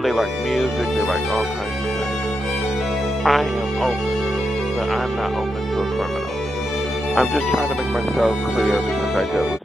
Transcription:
0.03 cello D2, viola A4, violin B4 D5
0.23 viola F#4
0.44 viola A4, violin A4
0.64 viola F#4
0.83 viola A4, violin A5
1.05 viola F#4
1.24 viola A4, violin G5
1.43 viola F#4, violin F#5
1.63 cello C#2, viola C#5, violin C#5 G5
1.84 viola A4
2.02 viola C#5, violin F#5
2.22 viola A4
2.41 violin B4 G5, viola C#5
2.62 viola A4, violin F#5
2.80 viola C#5, violin E5
3.01 viola A4
3.20 violin A4 C#5, viola A4
3.42 viola G4
3.60 violin G4, viola A4
3.80 viola G4
3.99 violin A4, viola A4
4.19 viola G4
4.38 viola A4, violin B4
4.59 viola G4
4.77 viola A4, violin A4
4.97 viola G4
5.14 violin G4, viola A4
5.33 viola G4
5.53 viola A4, violin A4
5.72 viola G4
5.90 viola A4, violin C#5
6.09 viola G4
6.27 cello D2, viola A4, violin B4 D5
6.46 viola F#4
6.66 viola A4, violin A4
6.84 viola F#4
7.03 violin F#4 A5, viola A4
7.23 viola F#4
7.40 viola A4, violin B5
7.59 viola F#4, violin A5
7.77 cello C#2, violin E4 G5, viola G4
7.96 viola A4
8.14 viola G4, violin F#5
8.34 viola A4
8.52 viola G4
8.71 viola A4
8.89 viola G4, violin E5
9.08 viola A4
9.26 cello D2, violin F#4 D5, viola A4
9.47 viola F#4

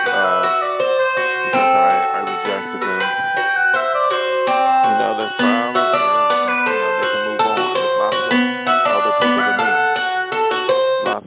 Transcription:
0.06 cuban tres B4, oboe F#5
0.24 oboe E5
0.43 cuban tres F#4
0.62 oboe D5
0.80 cuban tres C5
0.99 oboe C5
1.17 cuban tres F#4
1.53 cuban tres C4, oboe A4
1.90 cuban tres F#4
2.26 cuban tres F#4, oboe A4
2.45 cuban tres B3
2.82 cuban tres F#4, oboe B4
3.00 cuban tres B4, oboe G5
3.37 cuban tres F#4
3.56 oboe F#5
3.74 cuban tres C5, oboe E5
3.95 oboe D5
4.10 cuban tres F#4, oboe C5
4.47 cuban tres C4, oboe D5
4.67 oboe C5
4.84 cuban tres F#4
5.20 cuban tres F#4
5.39 cuban tres B3
5.75 cuban tres F#4, oboe E5
5.93 cuban tres D4, oboe D5
6.30 cuban tres B3
6.48 oboe B4
6.66 cuban tres A4, oboe C5
7.03 cuban tres F#4
7.39 cuban tres A4
7.57 cuban tres F#4
7.75 cuban tres C5
8.12 cuban tres F#4
8.31 cuban tres B3
8.67 cuban tres F#4, oboe E5
8.85 cuban tres D4, oboe D5
9.21 cuban tres B3
9.39 oboe F#5
9.57 cuban tres A4, oboe F#5
9.96 cuban tres F#4
10.32 cuban tres A4
10.51 cuban tres F#4
10.69 cuban tres C5
11.06 cuban tres F#4

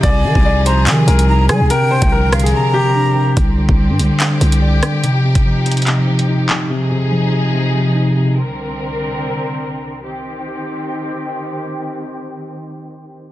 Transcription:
Already playing: string section D#4
0.03 808-style bass C2, tine electric piano C3, string section F3 G#4, grand piano D5, flute G#5, kick, closed hi-hat
0.24 tine electric piano C3, 808-style bass D#3
0.35 808-style bass C2, kick
0.45 tine electric piano F3, grand piano D5
0.66 tine electric piano C3, grand piano C5, flute A#5, closed hi-hat
0.87 tine electric piano C3, 808-style bass D#3, flute G#5, clap, closed hi-hat
1.07 808-style bass C2, tine electric piano C3, grand piano A#4, closed hi-hat
1.19 closed hi-hat
1.28 tine electric piano D#4, flute A#5
1.49 tine electric piano C3, 808-style bass G3, grand piano G#4, flute G#5, cross-stick, closed hi-hat
1.60 808-style bass C2
1.70 tine electric piano C3, string section D3 C4 A#4, grand piano A#4, flute G5, closed hi-hat
1.91 tine electric piano C3, grand piano C5
2.02 808-style bass C2, kick, closed hi-hat
2.12 tine electric piano F3, grand piano A#4
2.33 tine electric piano C3, flute F5, cross-stick, closed hi-hat
2.40 grand piano G#4, closed hi-hat
2.46 closed hi-hat
2.53 tine electric piano C3, flute A#5
2.74 tine electric piano C3, grand piano G4
2.95 tine electric piano D4
3.16 tine electric piano C3
3.37 808-style bass C2, string section D3 C4 G4, kick, closed hi-hat
3.58 tine electric piano D3
3.69 808-style bass C2, kick
3.79 tine electric piano G3
3.90 808-style bass G2
3.99 808-style bass C2, tine electric piano D3, closed hi-hat
4.20 tine electric piano D3, clap, closed hi-hat
4.41 808-style bass C2, tine electric piano D3, closed hi-hat
4.52 closed hi-hat
4.62 tine electric piano D5
4.83 tine electric piano D3, cross-stick, closed hi-hat
5.03 tine electric piano C3, string section C3 F3 D#4, closed hi-hat
5.24 tine electric piano C3
5.35 kick, closed hi-hat
5.45 tine electric piano F3
5.66 tine electric piano C3, closed hi-hat
5.71 closed hi-hat
5.77 closed hi-hat
5.82 closed hi-hat
5.87 tine electric piano C3, clap, closed hi-hat
6.08 tine electric piano C3
6.19 closed hi-hat
6.28 tine electric piano D#4
6.49 tine electric piano C3, clap, closed hi-hat
6.70 tine electric piano C3, string section F3 D#4 G#4
6.91 tine electric piano C3
7.12 tine electric piano F3
7.33 tine electric piano C3
7.53 tine electric piano C3
7.74 tine electric piano C3
7.95 tine electric piano D#4
8.16 tine electric piano C3
8.37 string section C2 D3 C4 A#4
10.03 string section D#3 C4 G4

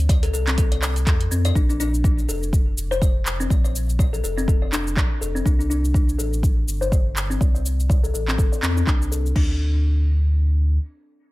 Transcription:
Already playing: sub bass D2
0.09 kalimba D5, kick, closed hi-hat, shaker
0.23 kalimba A4, closed hi-hat, shaker
0.33 sub bass C2, kalimba A4, shaker
0.47 kalimba C4, clap, closed hi-hat, shaker
0.58 kalimba A4, kick, closed hi-hat, shaker
0.72 kalimba D5, closed hi-hat
0.82 kalimba D5, clap, shaker
0.96 closed hi-hat, shaker
1.07 sub bass F2, kalimba A4, kick, clap, closed hi-hat, shaker
1.21 closed hi-hat
1.31 sub bass F2, kalimba C4, shaker
1.45 kalimba D5, closed hi-hat, shaker
1.55 sub bass A#1, kalimba D4, kick, shaker
1.69 kalimba D4, shaker
1.80 kalimba D4, shaker
1.94 shaker
2.04 kalimba D4, kick, shaker
2.19 shaker
2.28 sub bass F1, kalimba A4, shaker
2.43 shaker
2.53 kick, shaker
2.77 sub bass F1, shaker
2.91 kalimba C5, shaker
3.02 kalimba D5, kick, shaker
3.26 clap, shaker
3.40 kalimba C4, shaker
3.50 sub bass A#1, kalimba D5, kick, shaker
3.64 kalimba D5, shaker
3.76 shaker
3.89 shaker
3.99 kalimba D5, kick, shaker
4.13 kalimba A4, shaker
4.23 sub bass F1, kalimba A4, shaker
4.37 kalimba C4, shaker
4.48 kalimba A4, kick, shaker
4.62 kalimba D5
4.72 kalimba D4, clap, shaker
4.87 shaker
4.97 sub bass A#1, kalimba D5, kick, clap, shaker
5.21 sub bass F1, kalimba A4, shaker
5.35 kalimba C4, shaker
5.45 sub bass C2, kalimba D4, kick, shaker
5.59 kalimba D4, shaker
5.70 kalimba D4, shaker
5.85 shaker
5.94 kalimba D4, kick, shaker
6.09 shaker
6.18 sub bass A1, kalimba A4, shaker
6.33 shaker
6.43 kick, shaker
6.68 sub bass G1, shaker
6.81 kalimba C5, shaker
6.92 kalimba D5, kick, shaker
7.16 clap, shaker
7.30 kalimba C4, shaker
7.41 sub bass C2, kalimba D5, kick, shaker
7.54 kalimba D5, shaker
7.66 shaker
7.80 shaker
7.90 kalimba D5, kick, shaker
8.03 kalimba A4, shaker
8.14 sub bass A1, kalimba A4, shaker
8.28 kalimba C4, clap, shaker
8.38 sub bass G1, kalimba A4, kick, shaker
8.52 kalimba D5, shaker
8.62 sub bass E2, kalimba C4, clap, shaker
8.77 kalimba C4, shaker
8.87 sub bass C2, kalimba D4, kick, clap, shaker
9.02 shaker
9.12 kalimba A4, shaker
9.26 shaker
9.36 sub bass D2, kalimba D4, kick, crash

